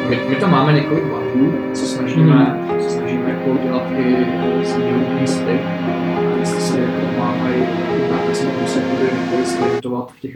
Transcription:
Already playing: C2 D#3 G3 C4 D#4 G4 D5, riser
0.10 C4
0.67 D#4
0.96 G4
1.25 G4
1.54 C4
1.82 C4
2.40 C2 F3 G#3 C4 F4
2.69 G#4
2.98 G#4
3.27 C4
3.56 C4
4.13 F4
4.42 G#4
4.71 G#4
5.00 C4
5.29 C4
5.87 F4
6.16 G#4
6.45 G#4
6.73 C4
7.02 A#3 C4
7.60 F4
7.89 G#4
8.18 G#4
8.47 C4
8.75 C4
9.33 F4
9.62 G#4

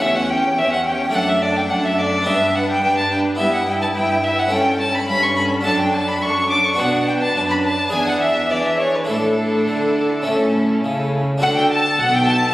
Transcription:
0.00 E2 C#4 E4 G4 E5
0.15 F#5
0.29 C#4 G4 G5
0.57 E2 C#4 G4 E5
0.72 F#5
0.86 C#4 G4 G5
1.10 A3 D4 A4
1.14 F#2 D4 F#5
1.28 E5
1.42 D4 A4 D5
1.56 G5
1.70 F#2 D4 A4 F#5
1.85 E5
1.99 D4 A4 D5
2.23 B3 D4 G4 E5
2.27 G2 D4 B4 E5
2.55 D4 B4 F#5
2.70 G5
2.83 G2 D4 B4 G5
2.98 A5
3.11 D4 B4 G5
3.35 B3 E4 G4 E5
3.39 G2 B4 E5
3.54 F#5
3.67 E4 B4 G5
3.81 A5
3.95 G2 E4 B4 G5
4.23 E4 B4 E5
4.38 F#5
4.47 C#4 E4 A4
4.52 G2 C#4 A4 G5
4.80 C#4 A4 A5
4.94 B5
5.08 G2 C#4 A4 B5
5.22 C#6
5.36 C#4 A4 B5
5.61 D4 F#4 A4 A5
5.65 F#2 D4 A4 A5
5.79 G5
5.93 D4 A4 A5
6.08 B5
6.22 F#2 D4 A4 C#6
6.50 D4 A4 D6
6.64 C#6
6.74 D4 F#4 B4
6.78 B2 D4 B4 F#5
7.07 G5
7.22 A5
7.35 F#2 A5
7.50 B5
7.64 A5
7.89 D4 G#4 B4 G#5
7.93 E2 D4 G#4 G#5
8.06 F#5
8.21 E5
8.50 E3 D4 G#4 D5
8.65 E5
8.79 C#5
8.94 B4
9.05 D4 E4 A4
9.09 A2 D4 E4 A4
9.68 D3
10.22 A2 C#4 E4 A4
10.26 A2 C#4 E4
10.84 C#3
11.38 D4 F#4 A4
11.42 D2 D3 A4 F#5
11.56 G5
11.71 A5
11.99 B1 B2 F#5
12.13 G5
12.28 A5

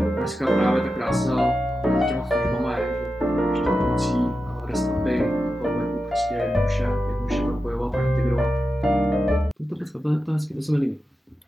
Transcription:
Already playing: D#2
0.02 A4 C5
0.17 G4 A#4
0.47 F3 G3 A#3 D4 A4 C5
0.93 muted upright bass stroke
1.07 B1 F#3 A3 C#4 D#4 A4 C#5
1.38 C#5 F5
1.84 F#3 A3 C#4 D#4
1.95 F5
2.01 D#5 F#5
2.31 A#4 D5
2.45 A#1
2.77 A4 C5
3.20 F3 A3 C4 D4
3.38 F4 A#4
3.65 A#1 F#3 A3 C#4 D#4 F#4 B4
3.81 B1
4.72 F#3 A3 C#4 D#4
5.17 A#1 F3 A3 C4 D4 A4 C5
5.63 F3 A3 C4 D4 A#4 D5
6.11 D5 F5
6.40 C5 D#5
6.55 G1 B4 D5
6.85 G4 B4
7.30 F3 G#3 B3 D4
7.92 C2 G4 C5
8.38 A#4 D5
8.83 D#3 G3 A#3 D4 D5 F5
9.12 C5 D#5
9.28 D2 A4 D5

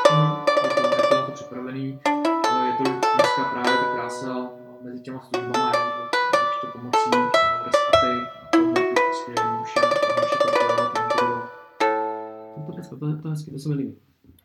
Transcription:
0.05 D3 D5
0.47 D5
0.57 D5
0.64 D5
0.70 D5
0.77 D5
0.84 D5
0.92 D5
0.99 D5
1.03 D5
1.11 D5
2.06 D4
2.25 E4
2.44 A4
2.85 F#4
3.03 A4
3.19 D5
3.24 B4
3.64 B2 B4
5.34 F#4
5.54 A4
5.73 D5
6.13 B4
6.33 D5
6.93 A4
7.12 B4
7.34 E5
7.74 D5
7.93 E5
8.53 E4
8.76 F#4
8.96 B4
9.37 A4
9.76 D5
9.83 D5
9.91 D5
9.96 D5
10.03 D5
10.10 D5
10.17 D5
10.22 D5
10.32 D5
10.40 D5
10.48 D5
10.53 B4 D5
10.60 D5
10.69 D5
10.78 D5
10.95 A4
11.10 D5
11.18 B4
11.80 A2 A4

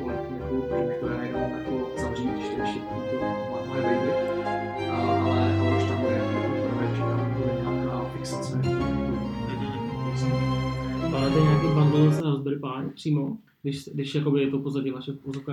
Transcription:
Already playing: F4
0.08 D2 D3 G3 F4 G4 G5
0.38 D2 D3 G3 F4 G4 B4 G5
0.69 D2 D3 G3 F4 G5
1.01 C2 C3 G3 D#4 C5 G5
1.32 C2 C3 G3 D#4 D#5 G5
1.64 D#2 D#3 G3 D#4 G4 C5 G5
1.96 D#2 D#3 G3 D#4 A#4 G5 A#5
2.25 G#1 G#2 C4 D#4 G4 G#5
2.42 G#4
2.56 G#1 G#2 G#3 C4 D#4 G#4 G#5
2.88 G#1 G#2 C4 D#4 F4 C5 G#5
3.19 G#1 G#2 G#3 C4 D#4 G#5
3.52 G#1 G#2 C4 F4 C5 G#5
3.83 G#3 F4 G4 G#5
4.16 F4
4.44 G#3 F4 F5 G#5
4.76 G1 G2 C4 E4 G4 G5 A#5
4.91 F5
5.06 A#3 G4 C6
5.24 E5
5.39 C4 G4 E5 A#5
5.70 A#3 G4 C6
6.02 G#1 G#2 C4 D#4 F4 C5 G#5
6.20 C#5
6.34 G#3 F4 C6
6.51 C5
6.65 A#1 A#2 C#4 F4 A#4 G5
6.84 G#4
6.99 G3 F4 C#6
7.17 G4
7.32 C2 C3 C4 F4 C5 G#5
7.66 G#3 F4 C6
7.98 C3 C4 E4 G5
8.07 C3
8.13 C3
8.21 C3
8.29 C3 G3 E4 C6
8.37 C3
8.45 C3
8.53 C3
8.63 F2 F3 F4 F5 F6
8.79 C#2 C#3 C#4 C#5 C#6
9.11 C3 C4 C5 C6
9.27 A#1 A#2 A#3 A#4 A#5
9.59 G#1 G#2 G#3 G#4 G#5
9.73 A#2 A#3 A#4 A#5
9.90 C2 C3 C4 C5 C6
10.99 E3 E4 E5 E6
11.15 F1 F2 C4 G#4 F5 F6
11.31 C#5 C#6
11.62 C5 C6
11.76 A#1 A#2 C#4 G4 A#4 A#5
11.93 D#5 D#6

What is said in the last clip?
elektronikou, protože bych to já najednou měl jako zavřít, když to je ještě takový to moje, moje baby. Ale, ale už tam bude jakoby ten prvek, že tam bude nějaká fixace, jak to, jak to uchytit Mhm. do zdi. Plánujete nějaký bundle s Raspberry Pi přímo, když, když jakoby je to podstatě vaše pozovka